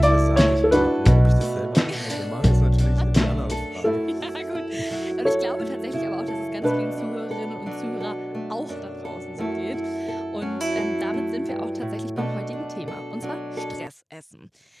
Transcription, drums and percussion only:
0.03 closed hi-hat
0.37 snare, closed hi-hat
0.72 closed hi-hat
1.06 kick, closed hi-hat
1.41 closed hi-hat
1.75 snare, closed hi-hat
2.10 closed hi-hat
2.44 kick, closed hi-hat
2.79 closed hi-hat
3.14 snare, closed hi-hat
3.50 closed hi-hat

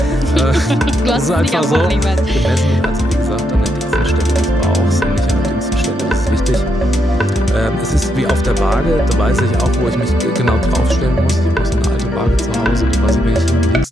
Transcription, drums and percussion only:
0.39 closed hi-hat
0.81 kick, cross-stick, closed hi-hat
0.89 closed hi-hat
0.93 kick, closed hi-hat
0.98 closed hi-hat
1.08 closed hi-hat, high bongo
1.48 closed hi-hat
1.63 closed hi-hat, high bongo
1.75 cross-stick
1.80 cross-stick
1.84 cross-stick
1.90 closed hi-hat, high bongo
2.02 closed hi-hat
2.18 closed hi-hat, high bongo
2.45 high bongo
2.57 closed hi-hat
2.84 cross-stick
2.99 kick, closed hi-hat
3.11 kick, closed hi-hat
3.39 closed hi-hat
3.54 kick
3.66 closed hi-hat
3.81 closed hi-hat
3.93 cross-stick
3.96 cross-stick
3.98 cross-stick
4.01 cross-stick
4.06 cross-stick, closed hi-hat
4.20 closed hi-hat
4.25 closed hi-hat
4.29 closed hi-hat
4.36 closed hi-hat, high bongo
4.38 closed hi-hat
4.44 closed hi-hat
4.63 closed hi-hat
4.75 closed hi-hat
5.02 cross-stick
5.17 kick, closed hi-hat
5.29 kick, closed hi-hat
5.45 closed hi-hat, high bongo
5.72 closed hi-hat
5.84 closed hi-hat
6.00 closed hi-hat, high bongo
6.02 high bongo
6.07 cross-stick, high bongo
6.27 closed hi-hat, high bongo
6.46 closed hi-hat
6.54 closed hi-hat, high bongo
6.81 high bongo
6.93 closed hi-hat
7.20 cross-stick
7.36 kick, closed hi-hat
7.48 kick, closed hi-hat
7.90 kick
8.02 closed hi-hat
8.30 cross-stick, closed hi-hat
8.45 closed hi-hat
8.57 closed hi-hat
8.72 closed hi-hat, high bongo
8.99 high bongo
9.11 closed hi-hat
9.39 cross-stick
9.54 kick, closed hi-hat
9.60 closed hi-hat
9.66 kick, closed hi-hat
9.74 closed hi-hat
9.81 high bongo
9.87 high bongo
9.93 high bongo
10.01 high bongo
10.20 closed hi-hat
10.36 closed hi-hat, high bongo
10.48 cross-stick
10.63 closed hi-hat, high bongo
10.75 closed hi-hat
10.90 closed hi-hat, high bongo
11.18 high bongo
11.29 closed hi-hat
11.57 cross-stick
11.72 kick, closed hi-hat
11.84 kick, closed hi-hat
11.99 closed hi-hat
12.27 kick
12.39 closed hi-hat
12.54 closed hi-hat
12.66 cross-stick
12.93 closed hi-hat
13.09 closed hi-hat, high bongo
13.36 closed hi-hat, high bongo
13.48 closed hi-hat
13.63 closed hi-hat
13.75 cross-stick

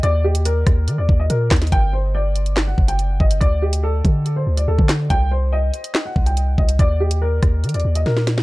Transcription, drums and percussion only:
0.03 closed hi-hat
0.35 closed hi-hat
0.45 closed hi-hat
0.67 kick, cross-stick, closed hi-hat
0.88 closed hi-hat
1.09 kick
1.30 closed hi-hat
1.51 kick, cross-stick, snare, clap, closed hi-hat
1.56 closed hi-hat
1.62 snare, closed hi-hat
1.67 closed hi-hat
1.72 kick, closed hi-hat
2.36 closed hi-hat
2.46 closed hi-hat
2.57 snare, clap
2.78 kick
2.88 closed hi-hat
2.99 closed hi-hat
3.20 kick
3.31 closed hi-hat
3.41 kick, closed hi-hat
3.73 closed hi-hat
4.05 kick, closed hi-hat
4.26 closed hi-hat
4.57 closed hi-hat
4.79 kick
4.89 snare, clap, closed hi-hat
5.10 kick, closed hi-hat
5.74 closed hi-hat
5.84 closed hi-hat
5.95 snare, clap
6.16 kick
6.26 closed hi-hat
6.37 closed hi-hat
6.58 kick
6.69 closed hi-hat
6.79 kick, closed hi-hat
7.11 closed hi-hat
7.43 kick, cross-stick, closed hi-hat
7.64 closed hi-hat
7.69 closed hi-hat
7.74 closed hi-hat
7.80 closed hi-hat
7.95 closed hi-hat
8.06 snare
8.17 snare
8.27 snare, closed hi-hat
8.38 snare

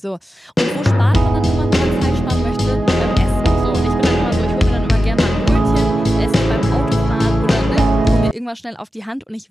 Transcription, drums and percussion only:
0.57 snare
0.86 mid tom
1.15 kick, closed hi-hat
1.44 closed hi-hat
1.72 snare, closed hi-hat
2.02 closed hi-hat
2.30 closed hi-hat
2.59 closed hi-hat
2.88 snare, closed hi-hat
3.17 kick, closed hi-hat
3.46 kick, closed hi-hat
3.75 closed hi-hat
4.03 snare, closed hi-hat
4.32 closed hi-hat
4.61 kick, closed hi-hat
4.90 kick, closed hi-hat
5.19 snare, closed hi-hat
5.47 kick, closed hi-hat
5.76 closed hi-hat
6.05 closed hi-hat
6.34 snare, closed hi-hat
6.63 closed hi-hat
6.91 closed hi-hat
7.20 closed hi-hat
7.49 snare, closed hi-hat
7.78 kick, closed hi-hat
8.07 kick, closed hi-hat

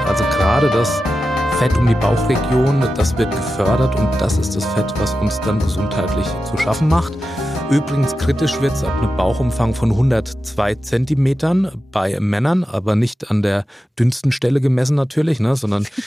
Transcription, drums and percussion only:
0.07 pandeiro
0.22 pandeiro, shaker, surdo
0.40 pandeiro, tamborim, shaker, surdo
0.58 pandeiro, shaker
0.72 pandeiro, tamborim
0.88 pandeiro, shaker, surdo
1.05 pandeiro, tamborim, shaker, surdo
1.23 pandeiro, tamborim, shaker
1.37 pandeiro, tamborim, shaker
1.52 pandeiro, tamborim, shaker, surdo
1.70 pandeiro, shaker, surdo
1.87 pandeiro, tamborim, shaker
2.01 pandeiro, tamborim, shaker, surdo
2.17 pandeiro, shaker
2.35 pandeiro, tamborim, shaker, surdo
2.52 pandeiro, tamborim, shaker
2.66 pandeiro
2.82 pandeiro, shaker, surdo
3.00 pandeiro, tamborim, shaker, surdo
3.17 pandeiro, shaker
3.32 pandeiro, tamborim, shaker
3.47 pandeiro, shaker, surdo
3.65 pandeiro, shaker, surdo
3.82 pandeiro, shaker
3.97 pandeiro, shaker, surdo
4.12 pandeiro, shaker, surdo
4.30 pandeiro, shaker, surdo
4.47 pandeiro, shaker
4.62 pandeiro, surdo
4.77 pandeiro, shaker
4.95 pandeiro, shaker, surdo
5.13 pandeiro, shaker
5.27 pandeiro
5.42 pandeiro, shaker, surdo
5.60 pandeiro, shaker, surdo
5.77 pandeiro, shaker
5.92 pandeiro
6.08 pandeiro, shaker, surdo
6.26 pandeiro, shaker, surdo
6.42 pandeiro, shaker
6.57 pandeiro, shaker
6.72 pandeiro, shaker, surdo
6.90 pandeiro, shaker, surdo
7.07 pandeiro, shaker
7.22 pandeiro, surdo
7.37 pandeiro, shaker
7.55 pandeiro, shaker, surdo
7.73 pandeiro, shaker
7.87 pandeiro
8.03 pandeiro, shaker, surdo
8.21 pandeiro, shaker, surdo
8.38 pandeiro, shaker
8.53 pandeiro, shaker
8.69 pandeiro, shaker, surdo
8.86 surdo

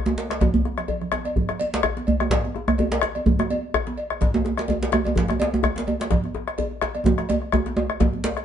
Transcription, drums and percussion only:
0.06 djembe slap, djembe tone, high conga
0.17 djembe slap
0.30 bombo rim, djembe slap, djembe tone
0.41 bombo low, cowbell, djembe slap, djembe tone, low conga, djembe bass
0.54 djembe slap, high conga, djembe bass
0.65 bombo rim, djembe slap, djembe tone
0.77 bombo rim, djembe slap, low conga
0.88 cowbell, low conga, djembe bass
1.01 bombo rim, djembe slap, low conga
1.12 bombo rim, djembe slap, high conga, djembe tone
1.25 bombo rim, cowbell, djembe slap, high conga
1.36 bombo low, djembe bass, low conga
1.49 bombo rim, djembe slap, djembe tone
1.60 cowbell, djembe slap, high conga
1.74 djembe slap
1.83 bombo rim, djembe slap, djembe tone, djembe bass
1.97 djembe slap, high conga
2.07 cowbell, djembe slap, djembe bass
2.20 bombo rim, djembe tone
2.30 bombo low, cowbell, djembe slap, djembe bass, low conga
2.44 bombo rim, high conga
2.55 bombo rim, djembe tone
2.68 bombo rim, djembe slap, djembe bass
2.78 cowbell, djembe tone, high conga, djembe bass
2.92 djembe slap
3.02 bombo rim, djembe slap, djembe tone
3.15 bombo rim, cowbell, high conga
3.26 bombo low, djembe bass, low conga
3.39 bombo rim, djembe slap, djembe tone
3.50 cowbell, high conga
3.74 bombo rim, djembe slap, djembe tone, djembe bass
3.87 djembe slap, high conga
3.98 cowbell, djembe slap
4.10 bombo rim, djembe tone
4.21 bombo low, cowbell, djembe slap, low conga, djembe bass
4.34 bombo rim, high conga, djembe tone
4.45 bombo rim, djembe tone
4.57 bombo rim, djembe slap
4.68 cowbell, high conga, djembe tone, djembe bass
4.81 djembe slap
4.92 bombo rim, djembe slap, djembe tone
4.94 djembe tone
5.04 bombo rim, cowbell, high conga, djembe tone
5.15 bombo low, djembe slap, low conga, djembe bass
5.28 bombo rim, djembe slap, djembe tone
5.30 djembe tone
5.40 cowbell, djembe slap, high conga
5.42 djembe slap
5.54 djembe tone
5.63 bombo rim, djembe slap, djembe tone, djembe bass
5.65 djembe tone
5.76 djembe slap, high conga
5.78 djembe slap
5.87 cowbell, djembe slap, djembe tone
6.00 bombo rim, djembe slap, djembe tone
6.11 bombo low, cowbell, djembe slap, djembe bass, low conga
6.24 bombo rim, high conga
6.35 bombo rim, djembe tone
6.48 bombo rim, djembe slap
6.58 cowbell, high conga, djembe bass
6.71 djembe slap
6.81 bombo rim, djembe slap, djembe tone
6.95 bombo rim, cowbell, high conga
7.05 bombo low, djembe slap, djembe tone, djembe bass, low conga
7.18 bombo rim, djembe slap, djembe tone
7.29 bombo rim, cowbell, high conga, djembe tone
7.42 bombo rim, djembe slap
7.52 bombo rim, djembe slap, djembe tone, djembe bass
7.66 djembe slap, high conga
7.77 bombo rim, cowbell, djembe tone
7.90 bombo rim, djembe tone
8.00 bombo low, cowbell, djembe slap, djembe tone, low conga, djembe bass
8.13 high conga
8.24 djembe slap, djembe tone, high conga
8.37 bombo rim, djembe slap, high conga

